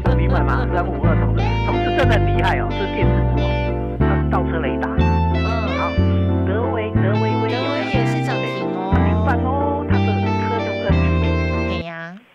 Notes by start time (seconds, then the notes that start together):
0.04 B1 G3 B3 D4 F4 B4
0.36 B3 D4 F4 A4
0.69 B3 D4 F4 A4
1.03 A1 G2 F3 B3 D4 F4 B4
1.37 B3 D4 F4 A4 A#4
1.67 B3 D4 F4 A4
1.73 F4
2.01 G1 B3 D4 F4 A4
2.34 B3 D4 F4 A4
2.67 B3 D4 F4 A4
3.00 B1 G2 F3 B3 D4 F4 A4
3.33 B3 D4 F4 A4
3.38 D4
3.66 B3 D4 F4 A4
4.00 D2 D3 A3 C4 E4 F#4 A4
4.32 C4 E4 F#4 A4
4.65 C4 E4 F#4 A4
4.97 E2 D3 A3 C4 E4 F#4 A4 A5
5.30 C4 E4 F#4 A4
5.35 E5
5.64 C4 E4 F#4 C5 D5
5.97 F#2 C4 E4 F#4 A4
6.28 C4 E4 F#4 A4
6.61 C4 E4 F#4 A4 C5
6.95 A2 D3 A3 C4 E4 F#4 A4
7.15 A4
7.29 C4 E4 F#4 B4
7.49 E4
7.59 C4 E4 F#4 A4
7.81 G4
7.93 C3 G3 A#3 D4 E4 G4
8.27 A#3 D4 E4 G4
8.32 C5
8.60 A#3 D4 E4 G4
8.90 F2 C3 G3 A#3 D4 E4 A4
9.25 A#3 D4 E4 G4
9.59 A#3 D4 E4 A4
9.90 G2 A#3 D4 E4 G4
10.22 A#3 D4 E4 G4
10.26 A4
10.55 A#3 D4 E4 G4
10.59 D5
10.88 E2 C3 G3 A#3 D4 E4 G4
10.93 C5
11.21 A#3 D4 E4 A4 C5
11.53 A#3 D4 E4 G4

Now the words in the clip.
涨停板嘛，三五二同志，同志真的很厉害哦，这是电子股哦，它是倒车雷达嗯，好。德维德维威德威？也是涨停哦，涨停板，哦，它是车用二极体。嘿呀，